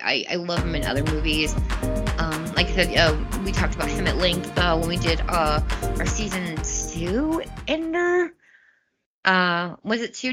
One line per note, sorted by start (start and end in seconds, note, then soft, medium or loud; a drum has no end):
0.57 0.88 F1 loud
0.57 2.56 C3 medium
0.57 2.56 G3 medium
0.57 6.54 A#3 medium
0.57 1.80 C4 medium
0.57 2.56 D#4 loud
0.57 1.80 G4 medium
0.57 1.80 A#4 medium
0.57 1.80 D#5 loud
0.57 kick loud
0.57 clap medium
0.57 low conga medium
0.57 cabasa soft
0.83 muted conga medium
0.83 cabasa medium
0.96 1.03 F1 medium
0.96 mid tom loud
0.96 cabasa medium
1.08 kick loud
1.08 clap loud
1.08 muted conga soft
1.08 cabasa soft
1.21 1.36 F1 loud
1.33 muted conga medium
1.33 high conga medium
1.33 cabasa medium
1.46 1.76 F1 medium
1.46 cabasa medium
1.58 kick loud
1.58 cabasa soft
1.71 clap loud
1.71 muted conga soft
1.82 2.13 F1 loud
1.82 2.55 C4 loud
1.82 2.55 G4 medium
1.82 2.55 A#4 medium
1.82 2.55 D#5 loud
1.82 mid tom medium
1.82 cabasa medium
1.96 muted conga medium
1.96 high conga medium
1.96 cabasa medium
2.08 kick loud
2.08 clap loud
2.08 cabasa soft
2.21 2.28 F1 medium
2.21 muted conga soft
2.21 high conga loud
2.21 low conga loud
2.33 clap loud
2.33 cabasa loud
2.46 muted conga medium
2.46 high conga medium
2.46 cabasa medium
2.57 2.88 F1 loud
2.57 6.54 D3 medium
2.57 4.56 G#3 medium
2.57 3.80 D4 medium
2.57 6.54 F4 loud
2.57 3.80 G#4 medium
2.57 3.80 A#4 medium
2.57 3.80 F5 loud
2.57 kick loud
2.57 clap medium
2.57 low conga medium
2.57 cabasa soft
2.82 muted conga medium
2.82 cabasa loud
2.95 3.04 F1 medium
2.95 mid tom loud
2.95 high conga medium
2.95 cabasa medium
3.08 kick loud
3.08 clap loud
3.08 cabasa soft
3.21 3.36 F1 loud
3.32 clap medium
3.32 muted conga medium
3.32 high conga medium
3.32 cabasa loud
3.46 3.76 F1 loud
3.46 cabasa medium
3.57 kick loud
3.57 clap loud
3.57 mid tom medium
3.57 high conga loud
3.57 cabasa soft
3.71 muted conga soft
3.82 4.13 F1 loud
3.82 4.55 D4 loud
3.82 4.55 G#4 medium
3.82 4.55 A#4 medium
3.82 4.55 F5 loud
3.82 clap medium
3.82 high conga medium
3.82 cabasa loud
3.96 muted conga medium
3.96 high conga medium
3.96 cabasa medium
4.08 kick loud
4.08 clap loud
4.08 cabasa soft
4.21 4.28 F1 medium
4.21 clap medium
4.21 muted conga soft
4.33 low conga loud
4.33 cabasa loud
4.46 muted conga medium
4.46 cabasa medium
4.57 4.88 F1 loud
4.57 6.56 G3 medium
4.57 5.80 D4 medium
4.57 5.80 G4 medium
4.57 5.80 A#4 medium
4.57 5.80 F5 loud
4.57 kick loud
4.57 clap medium
4.57 low conga loud
4.57 cabasa soft
4.82 muted conga medium
4.82 cabasa loud
4.96 5.03 F1 medium
4.96 mid tom medium
4.96 cabasa medium
5.08 kick loud
5.08 clap loud
5.08 muted conga soft
5.08 cabasa soft
5.21 5.36 F1 loud
5.33 muted conga medium
5.33 high conga medium
5.33 cabasa loud
5.46 5.76 F1 loud
5.46 cabasa medium
5.58 kick loud
5.58 cabasa soft
5.71 clap loud
5.71 muted conga soft
5.82 6.13 F1 loud
5.82 6.55 D4 loud
5.82 6.55 G4 medium
5.82 6.55 A#4 medium
5.82 6.55 F5 loud
5.82 mid tom medium
5.82 cabasa loud
5.95 muted conga medium
5.95 high conga medium
5.95 cabasa medium
6.08 kick loud
6.08 clap loud
6.08 cabasa soft
6.20 6.28 F1 medium
6.20 muted conga soft
6.20 high conga loud
6.20 low conga medium
6.33 clap loud
6.33 cabasa loud
6.45 muted conga medium
6.45 high conga medium
6.45 cabasa medium
6.57 6.88 F1 loud
6.57 8.56 D#3 medium
6.57 8.56 G#3 medium
6.57 8.56 A#3 medium
6.57 7.80 D#4 medium
6.57 7.80 G#4 medium
6.57 7.80 A#4 medium
6.57 7.80 G5 loud
6.57 8.56 G5 loud
6.57 kick loud
6.57 clap medium
6.57 low conga medium
6.57 cabasa soft
6.83 muted conga soft
6.83 cabasa medium
6.96 7.03 F1 loud
6.96 mid tom medium
6.96 high conga medium
6.96 cabasa medium
7.08 kick loud
7.08 clap loud
7.08 muted conga soft
7.08 cabasa soft
7.21 7.36 F1 loud
7.32 clap medium
7.32 muted conga medium
7.32 high conga medium
7.32 cabasa loud
7.46 7.76 F1 loud
7.46 cabasa medium
7.58 kick loud
7.58 clap medium
7.58 mid tom medium
7.58 high conga loud
7.58 cabasa soft
7.70 muted conga soft
7.83 8.13 F1 loud
7.83 clap medium
7.83 high conga medium
7.83 cabasa loud
7.96 muted conga medium
7.96 high conga medium
7.96 cabasa medium
8.08 8.55 D#4 medium
8.08 8.55 G#4 medium
8.08 8.55 A#4 medium
8.08 8.55 G5 medium
8.08 kick loud
8.08 clap loud
8.08 cabasa soft
8.20 8.28 F1 medium
8.20 clap medium
8.20 muted conga soft
8.33 low conga medium
8.33 cabasa loud
8.46 muted conga medium
8.46 cabasa medium